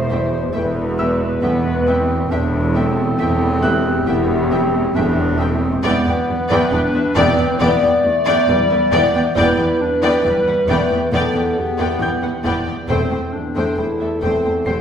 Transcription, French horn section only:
0, 0, Header, 1, 2, 480
1, 0, Start_track
1, 0, Key_signature, 1, "minor"
1, 0, Tempo, 882353
1, 1257, Time_signature, 4, 2, 24, 8
1, 8055, End_track
2, 0, Start_track
2, 0, Title_t, "French horn section"
2, 0, Program_c, 0, 60
2, 0, Note_on_c, 0, 72, 107
2, 272, Note_off_c, 0, 72, 0
2, 291, Note_on_c, 0, 71, 109
2, 1245, Note_on_c, 0, 69, 98
2, 1254, Note_off_c, 0, 71, 0
2, 1956, Note_off_c, 0, 69, 0
2, 1979, Note_on_c, 0, 67, 101
2, 2938, Note_off_c, 0, 67, 0
2, 3170, Note_on_c, 0, 71, 117
2, 4111, Note_off_c, 0, 71, 0
2, 4129, Note_on_c, 0, 74, 122
2, 5089, Note_on_c, 0, 71, 113
2, 5093, Note_off_c, 0, 74, 0
2, 6050, Note_on_c, 0, 69, 103
2, 6053, Note_off_c, 0, 71, 0
2, 6288, Note_off_c, 0, 69, 0
2, 6292, Note_on_c, 0, 67, 84
2, 6774, Note_off_c, 0, 67, 0
2, 7251, Note_on_c, 0, 69, 89
2, 7952, Note_off_c, 0, 69, 0
2, 7977, Note_on_c, 0, 67, 78
2, 8055, Note_off_c, 0, 67, 0
2, 8055, End_track
0, 0, End_of_file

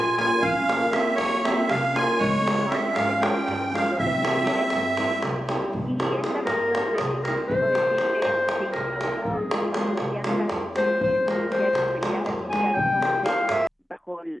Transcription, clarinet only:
0, 0, Header, 1, 2, 480
1, 0, Start_track
1, 0, Tempo, 502513
1, 424, Time_signature, 7, 3, 24, 8
1, 13059, End_track
2, 0, Start_track
2, 0, Title_t, "Clarinet"
2, 0, Program_c, 0, 71
2, 0, Note_on_c, 0, 65, 86
2, 165, Note_off_c, 0, 65, 0
2, 173, Note_on_c, 0, 65, 86
2, 398, Note_off_c, 0, 65, 0
2, 408, Note_on_c, 0, 61, 109
2, 859, Note_off_c, 0, 61, 0
2, 895, Note_on_c, 0, 60, 85
2, 1110, Note_off_c, 0, 60, 0
2, 1114, Note_on_c, 0, 58, 89
2, 1362, Note_off_c, 0, 58, 0
2, 1379, Note_on_c, 0, 60, 89
2, 1600, Note_off_c, 0, 60, 0
2, 1613, Note_on_c, 0, 61, 86
2, 1858, Note_off_c, 0, 61, 0
2, 1865, Note_on_c, 0, 65, 85
2, 2089, Note_off_c, 0, 65, 0
2, 2097, Note_on_c, 0, 56, 105
2, 2547, Note_off_c, 0, 56, 0
2, 2560, Note_on_c, 0, 60, 75
2, 2786, Note_off_c, 0, 60, 0
2, 2792, Note_on_c, 0, 61, 89
2, 3044, Note_off_c, 0, 61, 0
2, 3063, Note_on_c, 0, 61, 100
2, 3525, Note_off_c, 0, 61, 0
2, 3544, Note_on_c, 0, 61, 78
2, 3771, Note_off_c, 0, 61, 0
2, 3798, Note_on_c, 0, 60, 95
2, 4953, Note_off_c, 0, 60, 0
2, 5729, Note_on_c, 0, 68, 67
2, 6153, Note_off_c, 0, 68, 0
2, 6163, Note_on_c, 0, 70, 95
2, 6641, Note_on_c, 0, 68, 82
2, 6655, Note_off_c, 0, 70, 0
2, 6904, Note_off_c, 0, 68, 0
2, 6910, Note_on_c, 0, 70, 68
2, 7019, Note_off_c, 0, 70, 0
2, 7144, Note_on_c, 0, 72, 101
2, 7816, Note_off_c, 0, 72, 0
2, 7849, Note_on_c, 0, 72, 102
2, 8310, Note_off_c, 0, 72, 0
2, 8325, Note_on_c, 0, 70, 79
2, 8814, Note_on_c, 0, 68, 71
2, 8829, Note_off_c, 0, 70, 0
2, 9527, Note_off_c, 0, 68, 0
2, 10285, Note_on_c, 0, 72, 104
2, 10499, Note_off_c, 0, 72, 0
2, 10535, Note_on_c, 0, 72, 107
2, 10754, Note_off_c, 0, 72, 0
2, 10784, Note_on_c, 0, 70, 77
2, 10983, Note_off_c, 0, 70, 0
2, 10998, Note_on_c, 0, 72, 94
2, 11442, Note_off_c, 0, 72, 0
2, 11938, Note_on_c, 0, 80, 90
2, 12165, Note_on_c, 0, 79, 105
2, 12180, Note_off_c, 0, 80, 0
2, 12646, Note_off_c, 0, 79, 0
2, 12650, Note_on_c, 0, 77, 88
2, 12898, Note_on_c, 0, 76, 97
2, 12913, Note_off_c, 0, 77, 0
2, 13059, Note_off_c, 0, 76, 0
2, 13059, End_track
0, 0, End_of_file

